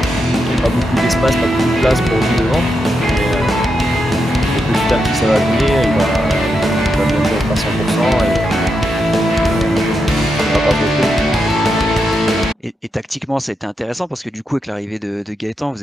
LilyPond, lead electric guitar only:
\new Staff \with { instrumentName = "Lead electric guitar" } { \time 4/4 \key e \mixolydian \tempo 4 = 191 r2. <e' e''>4~ | <e' e''>4. <gis' gis''>8 <fis' fis''>4. r8 | r4. <gis' gis''>4~ <gis' gis''>16 <b' b''>16 <a' a''>8 <gis' gis''>8~ | <gis' gis''>4 r2 <a' a''>8. <fis' fis''>16~ |
<fis' fis''>8. <e' e''>4 <e' e''>4 <cis' cis''>16 <d' d''>8. <cis' cis''>16 | <d' d''>8. <e' e''>16 <d' d''>2 r4 | r4. <e' e''>4~ <e' e''>16 <gis' gis''>16 <fis' fis''>8 <e' e''>8~ | <e' e''>2. r4 |
r4 <d' d''>4 <d' d''>4 <e' e''>8 <fis' fis''>8 | <gis' gis''>8 <a' a''>2. r8 | }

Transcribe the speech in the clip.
il n'y avait pas beaucoup d'espace, pas beaucoup de place pour lui devant. Mais, mais petit à petit, ça va venir. Il va, il va bientôt être à 100% et, et on, on finira par se retrouver. Et, tactiquement, ça a été intéressant parce que du coup, avec l'arrivée de, Gaëtan, vous